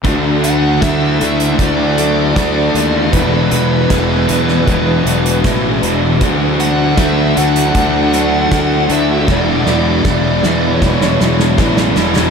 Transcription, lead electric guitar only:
0.45 0.82 F#5 loud
0.82 1.55 E5 medium
1.59 3.12 D5 medium
3.12 5.40 B4 medium
6.60 6.98 F#5 medium
6.98 7.38 E5 medium
7.38 8.92 F#5 loud
8.92 9.31 E5 medium
9.31 10.73 D5 medium
10.73 11.56 C#5 medium

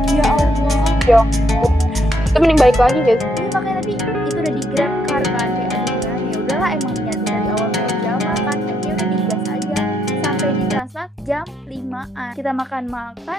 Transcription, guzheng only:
0.00 0.23 A3 medium
0.00 0.70 C#4 medium
0.08 0.86 E4 medium
0.24 0.38 A3 loud
0.39 1.48 A3 medium
0.70 3.43 C#4 medium
0.86 2.11 E4 medium
1.49 3.26 A3 medium
2.12 4.73 E4 medium
2.57 3.26 A4 loud
2.74 4.46 E5 medium
2.89 3.98 F#3 medium
3.20 4.76 G#3 medium
3.37 5.08 C4 medium
4.00 5.23 F#3 medium
4.77 5.69 G#3 medium
5.08 5.86 C4 medium
5.24 5.38 F#3 medium
5.39 6.48 F#3 medium
5.70 7.25 G#3 medium
5.87 7.57 C4 medium
6.49 7.73 F#3 medium
7.26 8.19 G#3 medium
7.57 8.36 C4 medium
7.74 7.87 F#3 loud
7.88 8.97 F#3 medium
8.20 9.75 G#3 medium
8.36 10.07 C4 medium
8.98 10.23 F#3 medium
9.76 10.69 G#3 medium
10.07 10.79 C4 medium
10.24 10.38 F#3 medium
10.39 10.79 F#3 medium
10.70 10.79 G#3 medium

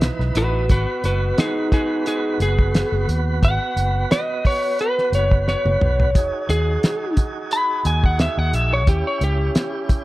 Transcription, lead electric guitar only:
0.37 0.70 F#4 medium
0.37 0.70 B4 medium
0.71 1.02 F#4 medium
0.71 1.04 B4 medium
1.05 1.36 F#4 medium
1.05 1.38 B4 medium
1.39 1.70 D#4 medium
1.39 1.72 G#4 medium
1.73 2.04 D#4 medium
1.73 2.06 G#4 medium
2.07 2.38 D#4 medium
2.07 2.40 G#4 medium
2.42 3.07 G#4 medium
3.45 4.10 F#5 medium
4.12 4.44 D#5 medium
4.47 4.79 C#5 medium
4.81 5.13 B4 loud
5.15 5.47 C#5 medium
5.49 6.47 C#5 medium
6.50 7.16 G#4 loud
7.53 7.85 B5 medium
7.87 8.04 G#5 medium
8.06 8.20 F#5 medium
8.21 8.39 E5 medium
8.39 8.55 F#5 medium
8.55 8.72 E5 medium
8.73 8.88 C#5 medium
8.89 9.06 G4 medium
9.07 9.22 C#5 medium
9.24 9.89 G4 medium

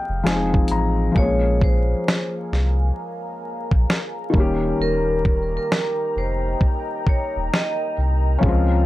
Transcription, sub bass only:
0.09 0.23 F1 medium
0.25 0.64 F1 loud
0.70 1.10 A1 medium
1.16 1.94 A#1 loud
2.52 2.91 C2 medium
3.72 3.86 A#1 medium
4.34 4.73 D#1 medium
4.79 5.58 D#1 loud
6.16 6.55 F1 medium
7.36 7.50 D#1 medium
7.98 8.37 C2 medium
8.43 8.85 C#2 loud

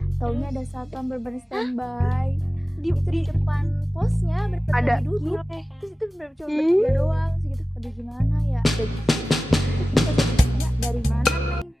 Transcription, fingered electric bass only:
0.00 1.96 F#1 medium
2.00 2.86 F#1 medium
2.90 3.31 F#1 medium
3.34 3.97 G1 medium
4.01 4.64 A1 medium
4.68 6.41 G1 medium
6.89 8.16 F#1 medium
8.20 9.48 A1 medium
9.51 9.92 F#1 medium
9.95 10.36 A1 medium
10.39 11.01 B1 medium
11.05 11.62 C#2 medium

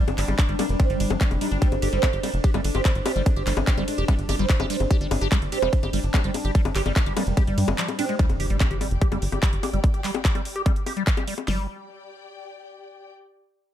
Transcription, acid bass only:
0.18 0.25 G3 medium
0.28 0.35 G3 medium
0.49 0.55 G3 medium
0.59 0.66 G3 medium
0.80 0.86 G3 medium
0.90 1.12 G3 medium
1.10 1.17 F3 loud
1.21 1.25 A#3 medium
1.41 1.48 G3 medium
1.52 1.58 D4 medium
1.62 1.68 G3 medium
1.82 1.89 G4 medium
1.93 1.99 G3 medium
2.13 2.20 G4 medium
2.23 2.30 G3 medium
2.44 2.51 G4 medium
2.54 2.61 G3 medium
2.75 2.81 G4 medium
2.85 2.92 G3 medium
3.06 3.12 G4 medium
3.16 3.23 G3 medium
3.36 3.43 G4 medium
3.47 3.53 G3 medium
3.67 3.74 G4 medium
3.78 3.84 G3 medium
3.98 4.05 G4 medium
4.08 4.15 G3 medium
4.29 4.36 G4 medium
4.39 4.46 G3 medium
4.60 4.66 G4 medium
4.70 4.77 G3 medium
4.91 4.97 G4 medium
5.01 5.08 G3 medium
5.21 5.28 G4 medium
5.32 5.38 G3 medium
5.52 5.59 G4 medium
5.62 5.69 G3 medium
5.83 5.90 G4 medium
5.93 6.00 G3 medium
6.14 6.21 G4 medium
6.24 6.31 G3 medium
6.45 6.51 G4 medium
6.55 6.62 G3 medium
6.75 6.82 G4 medium
6.86 6.92 G3 medium
7.06 7.13 G4 medium
7.17 7.23 G3 medium
7.37 7.44 G4 medium
7.47 7.69 G3 medium
7.68 7.72 G#3 medium
7.78 7.88 F3 medium
7.99 8.05 D4 medium
8.09 8.16 G#3 medium
8.19 8.26 G3 medium
8.40 8.47 G4 medium
8.50 8.57 G3 medium
8.71 8.77 G4 medium
8.81 8.88 G3 medium
9.02 9.08 G4 medium
9.12 9.19 G3 medium
9.32 9.39 G4 medium
9.43 9.49 G3 medium
9.63 9.70 G4 medium
9.73 9.80 G3 medium
9.94 10.01 G4 medium
10.04 10.11 G3 medium
10.25 10.31 G4 medium
10.35 10.42 G3 medium
10.56 10.62 G4 medium
10.66 10.73 G3 medium
10.86 10.93 G4 medium
10.97 11.03 G3 medium
11.17 11.24 G4 medium
11.28 11.34 G3 medium
11.48 11.67 G3 medium

